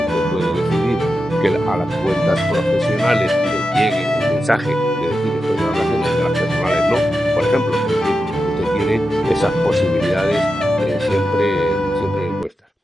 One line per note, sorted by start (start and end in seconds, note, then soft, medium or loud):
0.00 0.13 D2 medium
0.00 0.13 G3 medium
0.00 1.15 A3 soft
0.00 0.24 B3 soft
0.00 1.16 D4 medium
0.07 1.04 E2 medium
0.07 0.39 B4 medium
0.07 0.37 B4 medium
0.24 0.37 E3 medium
0.24 0.38 G3 soft
0.24 0.39 B3 medium
0.38 0.59 E3 medium
0.38 0.68 G3 medium
0.38 0.69 B3 medium
0.38 0.53 B4 medium
0.38 0.54 B4 medium
0.53 1.04 B2 medium
0.53 0.72 A4 medium
0.53 0.73 A4 medium
0.69 0.82 E3 medium
0.69 0.82 G3 soft
0.69 0.83 B3 medium
0.69 1.01 G4 medium
0.69 1.03 G4 medium
0.83 1.04 E3 soft
0.83 1.04 G3 soft
0.83 1.96 B3 soft
0.99 1.95 D2 medium
0.99 1.29 A4 medium
0.99 1.31 A4 medium
1.15 1.29 E3 soft
1.15 1.30 A3 soft
1.15 1.31 D4 soft
1.30 1.60 E3 medium
1.30 1.61 A3 soft
1.30 1.61 D4 soft
1.30 1.47 B4 medium
1.30 1.46 B4 medium
1.45 1.95 A2 medium
1.45 1.90 A4 medium
1.45 1.70 A4 medium
1.61 1.74 E3 soft
1.61 1.75 A3 soft
1.61 1.75 D4 soft
1.75 1.95 E3 soft
1.75 5.08 A3 soft
1.75 2.07 D4 medium
1.90 2.87 C2 medium
1.90 2.08 C5 medium
1.90 2.08 C5 loud
2.06 2.20 E3 soft
2.06 2.21 C4 medium
2.06 2.21 D4 medium
2.06 2.38 D5 medium
2.06 2.38 D5 loud
2.21 2.51 E3 medium
2.21 2.52 C4 soft
2.21 2.53 D4 medium
2.36 2.87 G2 medium
2.36 2.55 E5 medium
2.36 2.51 E5 medium
2.52 2.65 E3 medium
2.52 2.66 C4 soft
2.52 2.66 D4 medium
2.52 2.83 C5 medium
2.52 2.82 C5 loud
2.66 2.87 E3 soft
2.66 2.87 C4 soft
2.66 2.97 D4 medium
2.81 3.27 B2 medium
2.81 3.00 D5 medium
2.81 2.99 D5 medium
2.97 3.11 G3 soft
2.97 3.13 B3 soft
2.97 3.13 D4 soft
2.97 3.29 E5 loud
2.97 3.28 E5 medium
3.12 3.42 G3 soft
3.12 3.44 B3 soft
3.12 3.44 D4 medium
3.27 3.78 B2 medium
3.27 3.44 D5 medium
3.27 3.46 D5 medium
3.43 3.57 G3 soft
3.43 3.58 B3 soft
3.43 3.59 D4 medium
3.43 3.73 E5 medium
3.43 3.76 E5 medium
3.58 3.78 G3 medium
3.58 3.89 B3 soft
3.58 3.90 D4 medium
3.74 4.24 D3 medium
3.74 3.89 F#5 medium
3.74 3.92 F#5 loud
3.90 4.03 B3 medium
3.90 4.03 D4 soft
3.90 4.04 F#4 medium
3.90 4.22 E5 medium
4.03 4.35 B3 soft
4.03 4.35 D4 soft
4.03 4.36 F#4 medium
4.19 4.70 A2 medium
4.19 4.36 D5 loud
4.19 4.36 D5 medium
4.35 4.49 B3 soft
4.35 4.50 D4 soft
4.35 4.50 F#4 medium
4.49 4.77 B3 soft
4.49 4.80 D4 soft
4.49 4.83 F#4 medium
4.64 5.16 D3 medium
4.64 5.13 B4 medium
4.77 4.95 B3 soft
4.77 4.95 D4 soft
4.83 4.96 F#4 soft
4.95 5.25 B3 soft
4.95 5.26 D4 soft
4.95 5.26 F#4 medium
5.09 5.62 A2 medium
5.09 5.41 A4 medium
5.09 5.42 A4 medium
5.25 5.41 B3 soft
5.25 5.41 D4 soft
5.25 5.42 F#4 medium
5.41 7.63 B3 soft
5.41 5.73 D4 soft
5.41 5.79 F#4 medium
5.41 5.59 A4 medium
5.57 6.53 E2 medium
5.57 5.75 E4 medium
5.73 5.86 G3 soft
5.73 5.87 D4 soft
5.73 5.88 E4 medium
5.73 6.03 G4 medium
5.73 6.05 G4 medium
5.87 6.18 G3 medium
5.87 6.20 D4 soft
5.87 6.20 E4 medium
6.02 6.53 B2 medium
6.02 6.33 B4 medium
6.02 6.36 B4 loud
6.19 6.33 G3 soft
6.19 6.34 D4 soft
6.19 6.34 E4 medium
6.34 6.53 G3 soft
6.34 6.64 D4 soft
6.34 6.64 E4 medium
6.34 6.49 D5 medium
6.34 6.48 D5 medium
6.48 7.45 D2 medium
6.48 6.64 D5 medium
6.64 6.77 F#3 soft
6.64 6.79 D4 soft
6.64 6.79 E4 medium
6.64 6.95 E5 medium
6.64 6.97 E5 loud
6.79 7.09 F#3 soft
6.79 7.10 D4 soft
6.79 7.11 E4 medium
6.94 7.39 A2 medium
6.94 7.09 D5 medium
6.94 7.11 D5 loud
7.10 7.23 F#3 soft
7.10 7.24 D4 soft
7.10 7.25 E4 medium
7.10 7.42 D5 medium
7.10 7.43 D5 loud
7.24 7.45 F#3 medium
7.24 8.48 D4 soft
7.24 9.87 E4 medium
7.40 7.91 A2 medium
7.40 7.70 B4 medium
7.40 7.71 B4 medium
7.55 7.68 G3 soft
7.55 7.71 A3 soft
7.55 7.74 C4 medium
7.68 8.00 G3 soft
7.68 8.02 A3 soft
7.68 7.85 B4 medium
7.68 7.89 B4 medium
7.74 8.04 C4 medium
7.86 8.37 E2 medium
7.86 8.04 A4 medium
7.86 8.06 A4 medium
8.00 8.17 G3 soft
8.00 8.18 A3 soft
8.00 8.25 G4 medium
8.04 8.18 C4 soft
8.04 8.27 G4 medium
8.18 8.37 G3 medium
8.18 8.47 A3 soft
8.18 9.40 C4 medium
8.27 8.33 G4 medium
8.32 9.29 D2 medium
8.32 8.65 A4 medium
8.47 8.60 F#3 soft
8.47 8.62 A3 soft
8.47 8.62 D4 soft
8.62 8.92 F#3 soft
8.62 8.93 A3 soft
8.62 8.93 D4 medium
8.62 8.80 B4 medium
8.62 8.78 B4 medium
8.78 9.29 A2 medium
8.78 9.09 A4 medium
8.78 9.07 A4 medium
8.93 9.07 F#3 soft
8.93 9.08 A3 soft
8.93 9.09 D4 medium
9.08 9.29 F#3 medium
9.08 10.31 A3 soft
9.08 9.40 D4 medium
9.08 9.23 A4 medium
9.08 9.26 A4 medium
9.23 10.21 C2 medium
9.23 9.43 G4 loud
9.23 9.41 G4 medium
9.39 9.53 E3 medium
9.39 9.54 C4 soft
9.39 9.55 D4 medium
9.39 9.70 B4 medium
9.39 9.72 B4 medium
9.54 9.84 E3 medium
9.54 9.85 C4 soft
9.54 9.86 D4 medium
9.69 10.21 G2 medium
9.69 10.01 C5 medium
9.69 10.03 C5 loud
9.85 9.99 E3 medium
9.85 10.00 C4 soft
9.85 10.00 D4 medium
10.00 10.21 E3 soft
10.00 11.31 C4 soft
10.00 10.34 D4 medium
10.00 10.14 D5 medium
10.00 10.16 D5 medium
10.15 11.13 D2 medium
10.15 10.33 D5 medium
10.15 10.34 D5 medium
10.28 10.44 F#3 soft
10.28 10.47 A3 soft
10.28 10.63 E5 medium
10.34 10.50 D4 soft
10.45 10.77 F#3 soft
10.45 10.78 A3 soft
10.50 10.79 D4 soft
10.61 11.13 A2 medium
10.61 10.81 D5 medium
10.61 10.79 D5 medium
10.78 10.92 F#3 soft
10.78 10.93 A3 soft
10.78 10.94 D4 soft
10.78 10.88 C5 medium
10.78 10.89 C5 medium
10.88 11.01 D5 medium
10.93 11.13 F#3 medium
10.93 12.43 A3 soft
10.93 11.25 D4 medium
10.98 11.10 C5 medium
10.98 11.08 C5 medium
11.07 11.58 G2 medium
11.07 12.43 B4 medium
11.24 11.37 G3 medium
11.24 11.39 B3 soft
11.24 11.39 D4 medium
11.39 11.69 G3 soft
11.39 11.70 B3 soft
11.39 11.70 D4 medium
11.53 12.04 D2 medium
11.69 11.82 G3 soft
11.69 11.83 B3 soft
11.69 11.84 D4 soft
11.83 12.14 G3 soft
11.83 12.16 B3 soft
11.83 12.16 D4 medium
12.00 12.43 G2 medium
12.15 12.28 G3 soft
12.15 12.29 B3 soft
12.15 12.29 D4 soft
12.29 12.43 G3 soft
12.29 12.43 B3 soft
12.29 12.43 D4 medium